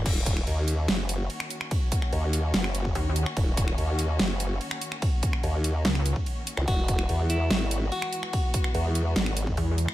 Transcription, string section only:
\new Staff \with { instrumentName = "String section" } { \time 4/4 \key ees \phrygian \tempo 4 = 145 <ees bes des' ges'>1~ | <ees bes des' ges'>1~ | <ees bes des' ges'>1~ | <ees bes des' ges'>1 |
<e gis b fis'>1~ | <e gis b fis'>1 | }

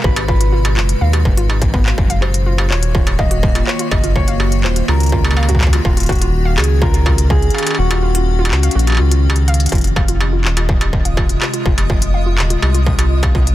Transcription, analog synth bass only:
\new Staff \with { instrumentName = "Analog synth bass" } { \clef bass \time 4/4 \key f \phrygian \tempo 4 = 124 aes,,4. ges,,8 ees,8 ges,,16 aes,,4~ aes,,16 | ges,,4. ees,,2 r8 | ges,,4. ees,,8 des,2 | ees,,4. des,2 r8 |
ees,,4. des,8 bes,,8 des,4. | f,,4. ees,,2 r8 | f,,4. ees,,8 c,2 | }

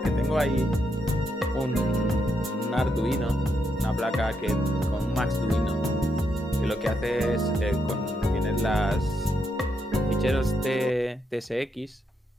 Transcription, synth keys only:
\new Staff \with { instrumentName = "Synth keys" } { \time 4/4 \key ees \minor \tempo 4 = 88 <aes c' ees' bes'>2~ <aes c' ees' bes'>8 <aes c' ees' c''>4. | <ges des' ees' ces''>2~ <ges des' ees' ces''>8 <ges des' ees' des''>4. | <aes ees' f' des''>2~ <aes ees' f' des''>8 <aes ees' f' ees''>4. | <aes des' ges' bes'>2~ <aes des' ges' bes'>8 <aes des' ges' c''>4. | }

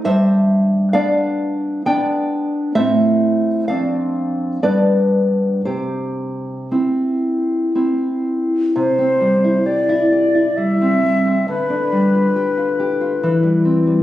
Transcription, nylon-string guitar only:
\new Staff \with { instrumentName = "Nylon-string guitar" } { \time 3/4 \key c \major \tempo 4 = 66 << { <c'' e''>4 <d'' f''>4 <d'' g''>4 | <c'' e''>4 <d'' f''>4 <b' d''>4 | <g' c''>2~ <g' c''>8 r8 | r2. |
r2. | } \\ { g,4 <b d'>4 <b d'>4 | <a, a c'>4 <f, c' d'>4 <g, b d'>4 | c4 <c' e'>4 <c' e'>4 | c16 c'16 g16 e'16 g'16 e'16 g'16 e'16 g16 c'16 g16 c'16 |
d16 d'16 g16 f'16 g'16 f'16 g'16 f'16 e16 g16 c'16 g16 | } >> }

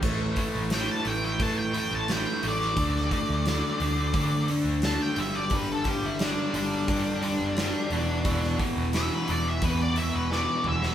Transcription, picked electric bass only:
\new Staff \with { instrumentName = "Picked electric bass" } { \clef bass \time 4/4 \key a \dorian \tempo 4 = 88 a,,8 r16 a,,8 r16 a,,8 a,8. a,,8 r16 a,,8 | d,8 r16 d,8 r16 d,8 d8. d,8 r16 g,,8 | g,,8 r16 g,,8 r16 g,,8 g,8. fis,,8 r16 e,,8 | e,,8 r16 e,,8 r16 e,,8 e,8. e,,8 r16 e,,8 | }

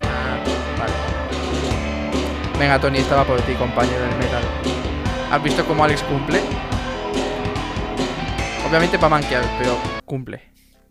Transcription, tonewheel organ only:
<<
  \new Staff \with { instrumentName = "Tonewheel organ" } { \time 4/4 \key e \mixolydian \tempo 4 = 144 d''8 e''8 <a' d''>2 r4 | r2 e'8 c''4 d''8~ | d''8 e''8 <a' d''>2 r4 | <b' c''>8 e'8 d'8 g'8 <b' c''>8 e'8 d'8 g'8 |
<b' c''>8 r8 d'8 g'8 e'2 | \key a \mixolydian <a cis' e' cis''>1 | }
  \new Staff \with { instrumentName = "Tonewheel organ" } { \time 4/4 \key e \mixolydian r8 <fis a d'>8 r2. | <fis a d'>4. r2 r8 | r4. <fis a d'>8 r2 | r4. <gis b e'>8 r4 <gis b e'>8 r8 |
r8 <gis b e'>4. r8 <gis b e'>8 r4 | \key a \mixolydian r1 | }
>>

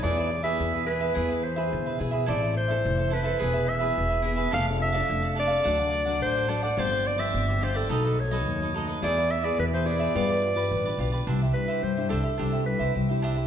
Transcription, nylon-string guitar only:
\new Staff \with { instrumentName = "Nylon-string guitar" } { \time 4/4 \key e \phrygian \tempo 4 = 107 << { <b e' gis'>8 r16 <b e' gis'>8. <b e' gis'>8 <b e' gis'>8 r16 <e' gis'>8. <b e' gis'>8 | <e c' e'>8 r16 <e c' e'>8. <e c' e'>16 r16 <b e' gis'>8 r16 <b e' gis'>8. <b e' gis'>16 r16 | <c' d' a'>8. <c' d' a'>8. <c' d' a'>16 r16 <fis a d'>8. <fis a d'>8. <fis a d'>16 r16 | <f c' d'>8. <f c' d'>8. <f c' d'>16 r16 <fis a dis'>8 r16 <fis a dis'>8. <fis a dis'>8 |
<b e' gis'>8. <b e' gis'>8. <b e' gis'>8 <d' f' b'>8. <d' f' b'>8. <d' f' b'>16 r16 | \key c \major <g d' e'>16 r16 <g d' e'>8 r16 <g d' e'>8. <g d' e'>8 <g d' e'>8 r16 <g d' e'>8. | } \\ { e4 b,4 e4 b,4 | a,4 e4 e4 b,4 | f4 c4 d4 a,4 | g,4 d4 b,4 fis,4 |
e4 b,4 g4 d4 | c4 g4 c4 g4 | } >> }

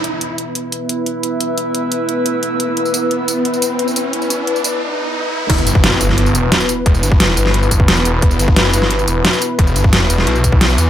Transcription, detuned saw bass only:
\new Staff \with { instrumentName = "Detuned saw bass" } { \clef bass \time 4/4 \key e \minor \tempo 4 = 176 r1 | r1 | r1 | r1 |
e,,8 g,,4 g,,4 e,,8 r4 | e,,8 g,,4 g,,4. e,,4 | e,,8 g,,4 g,,4 e,,8 r4 | e,,8 g,,4 e,,8 b,,4. e,8 | }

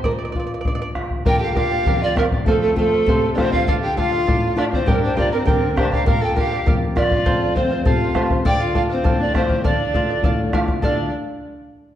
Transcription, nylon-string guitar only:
\new Staff \with { instrumentName = "Nylon-string guitar" } { \time 2/4 \key d \minor \tempo 4 = 100 bes,8 f'8 d'8 f'8 | bes,8 <bes d' f'>8 f,8 <bes d' f'>8 | f,8 <a c' f'>8 c8 <a c' f'>8 | d8 <a d' f'>8 a,8 <a d' f'>8 |
g,8 <bes d' g'>8 d8 <bes d' g'>8 | bes,8 <bes d' f'>8 f,8 <bes d' f'>8 | f,8 <a c' f'>8 c8 <a c' f'>8 | d8 <a d' f'>8 a,8 <a d' f'>8 |
d8 <a d' f'>8 a,8 <a d' f'>8 | <d a d' f' a'>8 r4. | }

